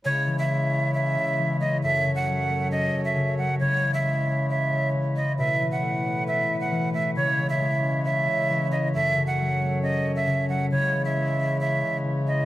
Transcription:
<<
  \new Staff \with { instrumentName = "Flute" } { \time 4/4 \key cis \minor \tempo 4 = 135 cis''8. e''4~ e''16 e''4. dis''8 | e''8. fis''4~ fis''16 dis''8. e''8. fis''8 | cis''8. e''4~ e''16 e''4. dis''8 | e''8. fis''4~ fis''16 e''8. fis''8. e''8 |
cis''8. e''4~ e''16 e''4. dis''8 | e''8. fis''4~ fis''16 dis''8. e''8. fis''8 | cis''8. e''4~ e''16 e''4. dis''8 | }
  \new Staff \with { instrumentName = "Harmonium" } { \time 4/4 \key cis \minor << { cis''1 | cis''1~ | cis''1 | b'1 |
cis''1~ | cis''1 | cis''1 | } \\ { e'1 | a'1 | e'1~ | e'1~ |
e'1 | a'1 | e'1 | } >> }
  \new Staff \with { instrumentName = "Harmonium" } { \clef bass \time 4/4 \key cis \minor <cis gis>1 | <fis, fis>1 | <cis gis>1 | <a, a>1 |
<cis gis>1 | <fis, fis>1 | <cis gis>1 | }
  \new Staff \with { instrumentName = "Harp" } { \clef bass \time 4/4 \key cis \minor cis8 e8 gis8 cis'8 cis''8 cis8 e8 gis8 | fis,8 cis8 fis8 a8 cis'8 fis,8 cis8 fis8 | cis8 e8 gis8 cis'8 cis''8 cis8 e8 gis8 | b,8 e8 a8 b8 b'8 b,8 e8 a8 |
cis8 e8 gis8 cis'8 cis''8 cis8 e8 gis8 | fis,8 cis8 fis8 a8 cis'8 fis,8 cis8 fis8 | cis8 e8 gis8 cis'8 cis''8 cis8 e8 gis8 | }
>>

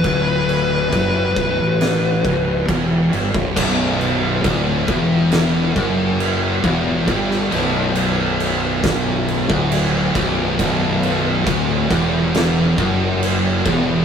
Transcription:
<<
  \new Staff \with { instrumentName = "Lead electric guitar" } { \time 4/4 \key b \minor \tempo 4 = 68 b'2. r4 | r1 | r1 | r1 | }
  \new Staff \with { instrumentName = "Distorted electric guitar" } { \clef bass \time 4/4 \key b \minor d,4 fis,8 b,,16 a,8. cis,8 e,8 g,16 b,,16 | r1 | r1 | b,,4 d,8 e,4 fis,4 e,8 | }
  \new Staff \with { instrumentName = "Distorted electric guitar" } { \clef bass \time 4/4 \key b \minor d,4 fis,8 b,,16 a,8. cis,8 e,8 g,16 b,,16 | b,,4 d,8 e,4 fis,4 e,8 | g,8 b,,2~ b,,16 d,8. b,,8 | b,,4 d,8 e,4 fis,4 e,8 | }
  \new Staff \with { instrumentName = "Distorted electric guitar" } { \clef bass \time 4/4 \key b \minor r1 | b,,4 d,8 e,4 fis,4 e,8 | g,8 b,,2~ b,,16 d,8. b,,8 | b,,4 d,8 e,4 fis,4 e,8 | }
  \new Staff \with { instrumentName = "Fingered electric bass" } { \clef bass \time 4/4 \key b \minor d,,4 fis,,8 b,,,16 a,,8. cis,,8 e,,8 g,,16 b,,,16 | b,,,4 d,,8 e,,4 fis,,4 e,,8 | g,,8 b,,,2~ b,,,16 d,,8. b,,,8 | b,,,4 d,,8 e,,4 fis,,4 e,,8 | }
  \new DrumStaff \with { instrumentName = "Drums" } \drummode { \time 4/4 <cymc bd>8 cymc8 <cymc bd>8 <cymc bd>8 <cymc sn>8 <cymc bd>8 <cymc bd>8 cymc16 bd16 | <cymc bd>8 cymc8 <cymc bd>8 <cymc bd>8 <cymc sn>8 <cymc bd>8 cymc8 <cymc bd>8 | <cymc bd>16 sn16 cymc8 cymc8 cymc8 <cymc bd sn>8 cymc16 bd16 cymc8 <cymc bd>8 | <cymc bd>8 cymc8 <cymc bd>8 <cymc bd>8 <cymc sn>8 <cymc bd>8 cymc8 <cymc bd>8 | }
>>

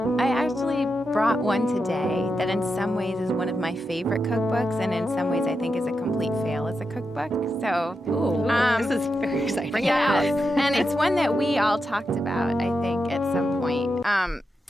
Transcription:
<<
  \new Staff \with { instrumentName = "Felt piano" } { \time 4/4 \key b \minor \tempo 4 = 120 <b d' fis' b'>4. r4 <b d' fis' b'>4 r8 | <b d' fis' b'>4. r4 <b d' fis' b'>4 r8 | <b cis' e' a'>4. r4 <b cis' e' a'>4 r8 | <b cis' e' g'>4. r4 <b cis' e' a'>4 r8 |
<b d' g' a'>4. r4 <b d' g' a'>4 r8 | <b d' g' b'>4. r4 <b d' g' a'>4 r8 | <ais cis' fis' ais'>4. r4 <fis cis' fis' ais'>4 r8 | }
  \new Staff \with { instrumentName = "Felt piano" } { \clef bass \time 4/4 \key b \minor <b,, b,>1 | <b,, b,>1 | <a,, a,>1 | <a,, a,>1 |
<g,, g,>1 | <g,, g,>1 | <fis,, fis,>1 | }
  \new Staff \with { instrumentName = "French horn" } { \time 4/4 \key b \minor b4 cis'4 d'8. b8. fis8~ | fis2.~ fis8 r8 | r8 a4. cis'4 b4 | a4. r2 r8 |
a4. cis'4. r8 d'8 | d'4 cis'8 d'2 r8 | r8 ais4. cis'4 b4 | }
>>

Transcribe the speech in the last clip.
I actually brought one today that, in some ways, is one of my favorite cookbooks, and in some ways, I think is a complete fail as a cookbook. So, ooh, um, this is very exciting. Bring it out. and it's one that we all talked about, I think, at some point. Um,